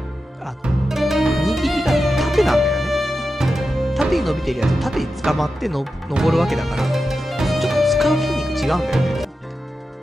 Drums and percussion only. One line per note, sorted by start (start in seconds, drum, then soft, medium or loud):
0.64 frame drum medium
0.64 darbuka dum medium
0.81 darbuka ka soft
1.26 darbuka tek medium
1.26 frame drum medium
1.87 darbuka dum medium
1.87 frame drum medium
2.17 darbuka tek medium
2.17 frame drum medium
2.48 darbuka tek medium
2.48 frame drum medium
3.40 darbuka dum loud
3.40 frame drum medium
3.56 darbuka ka soft
4.01 darbuka tek medium
4.01 frame drum medium
4.48 darbuka ka soft
4.62 frame drum medium
4.62 darbuka dum medium
4.93 darbuka tek medium
4.93 frame drum medium
5.24 darbuka tek medium
5.24 frame drum medium
5.56 darbuka tek soft
5.71 darbuka ka medium
5.86 darbuka tek medium
6.02 darbuka ka medium
6.16 frame drum medium
6.16 darbuka dum medium
6.77 darbuka tek medium
6.77 frame drum medium
7.39 frame drum medium
7.39 darbuka dum medium
7.70 darbuka tek medium
7.70 frame drum medium
8.00 darbuka tek medium
8.00 frame drum medium
8.32 darbuka ka soft
8.93 frame drum medium
8.93 darbuka dum medium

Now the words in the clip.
あの、握りが縦なんだよね。縦に伸びてるやつを縦に捕まっての、登るわけだから、ちょっと使う筋肉違うんだよね、と思っ